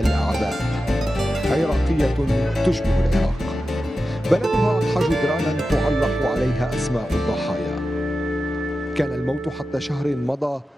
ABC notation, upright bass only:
X:1
M:4/4
L:1/8
Q:"Swing" 1/4=213
K:Dm
V:1 name="Upright bass" clef=bass
D,,4 B,,,2 A,,,2 | G,,,2 D,,2 C,,2 B,,,2 | A,,,4 E,,,4 | D,,4 A,,,4 |
B,,,4 F,,4 | A,,,4 E,,,4 | D,,8- | D,,8 |]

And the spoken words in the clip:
الأعباء. عراقية تشبه العراق. بلدها أضحى جدرانا تعلق عليها أسماء الضحايا. كان الموت حتى شهر مضى